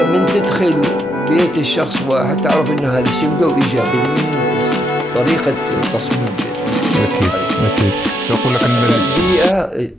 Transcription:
Already playing: G3 B3 C#4 E4 G4 A4 B4 C#5 E5 A5, riser
0.28 snare, closed hi-hat
0.44 closed hi-hat
0.56 kick
0.72 closed hi-hat
0.84 snare, closed hi-hat
0.99 kick, closed hi-hat
1.12 C#4 E4 G4 B4
1.27 closed hi-hat
1.39 B3 D4 F#4 A4, kick, snare, closed hi-hat
1.55 closed hi-hat
1.68 F#5
1.83 kick
1.95 snare, closed hi-hat
2.10 closed hi-hat
2.38 closed hi-hat
2.50 B4, snare, closed hi-hat
2.66 B4, closed hi-hat
2.78 kick
2.94 B3 D4 F#4 A4
3.06 A4, snare, closed hi-hat
3.22 closed hi-hat
3.50 closed hi-hat
3.61 D3 B3 E4 F#4 A4, kick, snare, closed hi-hat
3.77 F#4, closed hi-hat
3.85 closed hi-hat
3.94 closed hi-hat
4.05 kick
4.17 snare, closed hi-hat
4.33 closed hi-hat
4.61 closed hi-hat
4.73 snare, closed hi-hat
4.88 closed hi-hat
5.00 kick
5.16 closed hi-hat
5.28 snare, closed hi-hat
5.44 kick
5.56 B3 E4 F#4 A4
5.72 closed hi-hat
5.83 C#4 D4 F#4 A4 C#5, kick, snare, closed hi-hat
5.99 closed hi-hat
6.11 snare
6.17 C#5
6.27 kick
6.39 snare, closed hi-hat
6.55 closed hi-hat
6.67 snare
6.72 snare
6.76 snare
6.83 A5, snare, closed hi-hat
6.85 snare
6.91 B4, snare
6.94 D4 F#4 A4 C#5, snare, closed hi-hat
7.10 B4, closed hi-hat
7.22 E5, kick, snare
7.50 snare, closed hi-hat
7.66 closed hi-hat
7.78 snare
7.94 closed hi-hat
8.05 G3 C#4 F#4 A4 C#5, kick, snare, closed hi-hat
8.22 closed hi-hat
8.33 snare
8.49 E5, kick
8.61 snare, closed hi-hat
8.77 closed hi-hat
8.89 snare
9.05 closed hi-hat
9.17 C#4 F#4 A4 C#5, snare, closed hi-hat
9.33 closed hi-hat
9.45 kick, snare

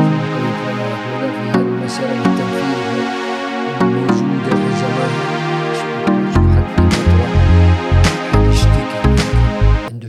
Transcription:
Already playing: G#3 C4 D#4
0.00 D#3 G#3 C4 D#4
1.54 F#3 A#3 C#4 F#4
2.25 F#3 A#3 C#4 F#4
3.80 F#3 A#3 C#4 F#4
4.09 D#3 G3 A#3 D#4 F4 G4
4.51 G3 A#3 D#4 G4
6.07 G3 A#3 D#4 F4
6.35 F1 F3 G#3 C4 D#4 F4 G#4
6.78 F2 G#3 C4 D#4 F4
6.92 muted fingered electric bass stroke, snare, clap
7.06 F2
7.35 F1
7.49 F2
7.91 F1
8.05 snare, clap
8.33 G#1 G#3 C4 D#4 G#4
8.62 G#1
9.04 C2 G#3 C4 D#4 G#4
9.19 snare, clap
9.33 A#1
9.61 G#1

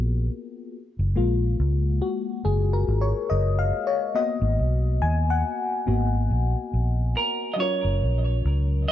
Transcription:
Already playing: A#1 A#3 B3 F4 F#4
0.99 F#1
1.16 A#1 G#3 A#3 F4
1.60 C#2
2.02 F#4
2.45 F#1 G#4
2.73 A#4
2.88 G#1
3.01 C#5
3.30 F#1 D#5
3.59 F5
3.87 C#5
4.15 A#3 B3 F#4 D#5
4.41 G#1
4.59 B1
5.02 D#2 G#5
5.30 F#5
5.87 G#1 A#3 B3 F#4
6.31 A#1
6.73 A#1
7.17 A#4
7.54 F#3 D#5
7.58 C#4 F4 A#4 C#5
7.84 F#1
8.03 A#1
8.45 C#2
8.88 D#5

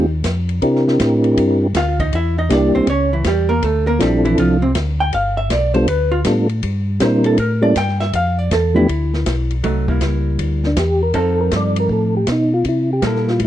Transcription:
Already playing: D#2
0.24 F2, kick, snare, hi-hat pedal, ride
0.49 ride
0.62 C3 C4 D4 E4 G4 A#4, kick, ride
0.75 snare
0.88 snare
1.00 A2, kick, snare, hi-hat pedal, ride
1.24 ride
1.37 G2, kick, ride
1.74 D2 F4 F5, kick, snare, hi-hat pedal, ride
1.99 D#4 D#5, kick, ride
2.13 E2 E4 E5, kick, ride
2.38 D#4 D#5
2.49 C2 G3 A#3 D4 E4 G4 D5, kick, snare, hi-hat pedal, ride
2.75 C2 C4 C5
2.87 C#2 C#4 C#5, kick, ride
3.13 E3 E4
3.24 E2 G3 G4, kick, snare, hi-hat pedal, ride
3.49 A#3 A#4
3.62 D2 A3 A4, kick, ride
3.87 A#3 A#4
3.99 A#1 F3 G3 C4 D4 E4 G4 A4, kick, snare, hi-hat pedal, ride
4.25 E3 E4, ride
4.38 C2 F3 F4, kick, ride
4.62 C3 C4
4.75 D2, kick, snare, hi-hat pedal, ride
5.00 G5
5.13 G1 F5, kick, ride
5.37 E5
5.50 B1 D5, kick, snare, hi-hat pedal, ride
5.74 G3 B3 D4 F4 A4 C5, ride
5.88 D2 B4, kick, ride
6.12 F4
6.25 A2 G3 B3 D4 F4 A4, kick, snare, hi-hat pedal, ride
6.49 ride
6.63 G2, kick, ride
7.00 A#2 G3 C4 D4 E4 A#4 C5, kick, snare, hi-hat pedal, ride
7.24 A4, ride
7.38 A2 A#4, kick, ride
7.62 G3 A#3 C#4 E4 A4 D5
7.76 G2 G5, kick, snare, hi-hat pedal, ride
7.88 snare
8.00 E5, snare
8.13 F2 F5, kick, ride
8.39 D5
8.51 E2 A4, kick, snare, hi-hat pedal, ride
8.74 F3 A3 B3 D4 E4 G4
8.89 D2, kick, ride
9.14 snare
9.26 B1, kick, snare, hi-hat pedal, ride
9.51 ride
9.64 C2 F#3 A3 D#4, kick, ride
9.88 G3 A#3 E4, kick
10.01 C#2, kick, snare, hi-hat pedal, ride
10.39 D2, kick, ride
10.64 D4, snare
10.76 E2 G4, kick, snare, hi-hat pedal, ride
11.03 A#4
11.14 F2 F3 C4 D#4 A4, kick, ride
11.18 A4
11.41 A#4
11.51 G2, kick, snare, hi-hat pedal, ride
11.56 D5
11.76 A#4, ride
11.89 A2 A4, kick
12.17 G4
12.27 B2, kick, snare, hi-hat pedal, ride
12.32 D#4
12.54 F4
12.64 C3, kick, ride
12.69 E4
12.93 G4
13.02 A#2 G3 A#3 E4, kick, snare, hi-hat pedal, ride
13.07 A4
13.16 snare
13.28 F4, snare
13.40 A2, kick, ride

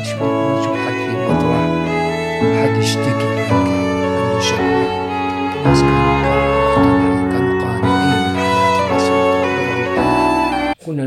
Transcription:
Already playing: A2
0.07 D5
0.19 C#4 E4 A4 C#5
0.75 F#4 B4
1.16 C#5
1.29 E2 D4 E4 G#4 B4
1.86 G#4 E5
2.14 A4
2.41 A2 C#4 E4 A4
2.95 C#5
3.37 E5
3.49 F#2 B4 D5
3.77 A4
4.03 C#5
4.45 B4
4.58 C#4 F#4 A4
4.84 C#4
5.10 G#4
5.53 A4
5.65 C#2 C#4 F4 G#4 B4
6.23 G#4 C#5
6.50 A4
6.76 F#2 C#4 F#4 A4
7.29 F#4
7.83 F#2 B4 F#5
8.10 A4
8.36 B4 E5
8.79 D5
8.90 C#4 F#4 A4 C#5
9.43 F#4 B4
9.86 C#5
9.97 B1 D4 E4 F#4 B4 A5
10.52 D4 G5

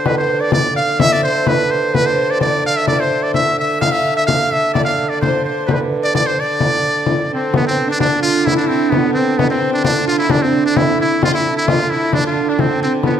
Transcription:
Already playing: A4 D5
0.03 D3 B4, frame drum
0.16 C5
0.39 D5
0.51 D5, frame drum
0.76 F5, frame drum
0.99 E5, frame drum
1.10 D5
1.22 C5
1.44 B4, frame drum
1.70 C5, frame drum
1.93 B4, frame drum
2.04 C5
2.29 D5
2.41 D5, frame drum
2.65 F5, frame drum
2.77 E5
2.87 D5, frame drum
3.00 C5
3.12 frame drum
3.23 D5
3.34 E5, frame drum
3.57 E5, frame drum
3.62 E5
3.81 D3 F5, frame drum
3.92 E5
3.97 E5
4.17 E5
4.27 F5, frame drum
4.52 E5, frame drum
4.74 D5, frame drum
4.85 F5
5.09 D5
5.21 C5, frame drum
5.44 C5, frame drum
5.67 B4 C5, frame drum
5.73 B4
6.02 D5
6.14 D5, frame drum
6.26 C5
6.39 D5, frame drum
6.60 frame drum
7.06 frame drum
7.30 C4, frame drum
7.54 D3 B3, frame drum
7.64 C4
7.86 D4
7.91 D4
7.97 D4, frame drum
8.20 F4
8.44 E4, frame drum
8.57 D4
8.68 C4
8.90 B3, frame drum
9.14 C4, frame drum
9.37 B3, frame drum
9.48 C4
9.72 D4
9.84 D4, frame drum
10.06 F4, frame drum
10.17 E4 F4
10.29 D4, frame drum
10.40 C4
10.65 D4
10.77 E4, frame drum
10.98 E4
11.21 D3 F4, frame drum
11.33 E4
11.54 E4
11.66 F4, frame drum
11.90 E4, frame drum
12.12 D4, frame drum
12.26 F4
12.48 D4
12.59 C4, frame drum
12.81 C4, frame drum
13.03 B3, frame drum

